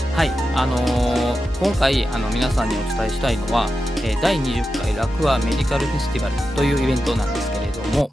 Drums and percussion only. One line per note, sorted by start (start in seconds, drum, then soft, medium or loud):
0.19 kick medium
0.19 open hi-hat medium
0.38 closed hi-hat medium
0.58 closed hi-hat medium
0.77 closed hi-hat medium
0.87 snare medium
0.96 kick loud
0.96 closed hi-hat soft
1.00 closed hi-hat medium
1.03 closed hi-hat medium
1.16 snare loud
1.16 closed hi-hat medium
1.35 closed hi-hat medium
1.45 kick medium
1.54 closed hi-hat medium
1.65 snare medium
1.74 kick loud
1.74 open hi-hat loud
1.93 kick loud
1.93 closed hi-hat medium
2.12 closed hi-hat medium
2.32 closed hi-hat medium
2.42 snare medium
2.51 kick loud
2.51 closed hi-hat soft
2.54 closed hi-hat medium
2.58 closed hi-hat medium
2.70 snare loud
2.70 closed hi-hat medium
2.90 closed hi-hat medium
3.09 closed hi-hat medium
3.29 kick medium
3.29 open hi-hat medium
3.48 closed hi-hat medium
3.67 closed hi-hat medium
3.87 closed hi-hat medium
3.97 snare medium
4.06 kick loud
4.06 closed hi-hat soft
4.09 closed hi-hat medium
4.12 closed hi-hat medium
4.25 snare loud
4.25 closed hi-hat medium
4.45 closed hi-hat medium
4.55 kick medium
4.64 closed hi-hat medium
4.74 snare medium
4.83 kick loud
4.83 open hi-hat loud
5.03 kick loud
5.03 closed hi-hat medium
5.22 closed hi-hat medium
5.42 closed hi-hat medium
5.52 snare medium
5.61 kick loud
5.61 closed hi-hat soft
5.64 closed hi-hat medium
5.67 closed hi-hat medium
5.80 snare loud
5.80 closed hi-hat medium
6.00 closed hi-hat medium
6.19 closed hi-hat medium
6.38 kick medium
6.38 open hi-hat loud
6.58 closed hi-hat medium
6.77 closed hi-hat medium
6.96 closed hi-hat medium
7.07 snare medium
7.16 kick loud
7.16 closed hi-hat soft
7.19 closed hi-hat medium
7.22 closed hi-hat medium
7.35 snare loud
7.35 closed hi-hat medium
7.55 closed hi-hat medium
7.65 kick medium
7.74 closed hi-hat medium
7.84 snare medium
7.93 kick loud
7.93 snare medium
7.93 open hi-hat loud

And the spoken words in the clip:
はい。あのー、今回あの皆さんにお伝えしたいのは、えー、第20回ラクアメディカルフェスティバルというイベントなんですけれども。